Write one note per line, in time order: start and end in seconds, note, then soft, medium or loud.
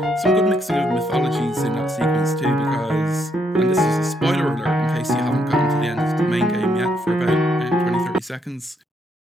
0.03 0.24 F5 medium
0.25 0.52 F#3 medium
0.25 0.52 F#4 medium
0.25 0.52 D#5 medium
0.69 0.97 F3 medium
0.69 0.91 G#4 medium
0.69 0.97 F5 medium
0.90 1.12 A#4 medium
1.12 1.40 D#3 medium
1.12 1.34 F#4 medium
1.12 1.98 F#5 medium
1.35 1.56 G#4 medium
1.57 1.84 C#3 medium
1.57 1.79 A#4 medium
1.79 2.01 C#5 medium
2.01 2.29 D#3 medium
2.01 3.74 A#4 medium
2.01 2.29 F#5 medium
2.44 2.72 C#3 medium
2.44 2.66 G#5 medium
2.67 3.74 A#5 medium
2.90 3.17 D#3 medium
3.34 3.55 F3 medium
3.55 3.77 F#3 medium
3.77 4.05 D#3 medium
3.77 4.05 G#4 medium
3.77 4.63 G#5 medium
4.21 4.49 C#3 medium
4.21 4.49 F4 medium
4.65 4.93 D#3 medium
4.65 5.51 D#4 medium
4.65 4.93 F#5 medium
5.09 5.31 B2 medium
5.09 5.37 G#5 medium
5.31 5.52 C#3 medium
5.53 5.80 D3 medium
5.53 7.25 F4 medium
5.53 5.81 A#5 medium
5.97 6.19 D#3 medium
5.97 6.25 F#5 medium
6.19 6.41 F3 medium
6.41 6.62 G#3 medium
6.41 6.68 G#5 medium
6.63 6.90 F#3 medium
6.85 7.12 A#5 medium
7.07 7.28 F3 medium
7.28 7.55 D#3 loud
7.28 8.13 F#4 medium
7.28 7.55 F#5 medium
7.71 7.99 F3 medium
7.71 7.93 G#5 medium
7.94 8.15 A#5 medium
8.15 8.18 F#3 loud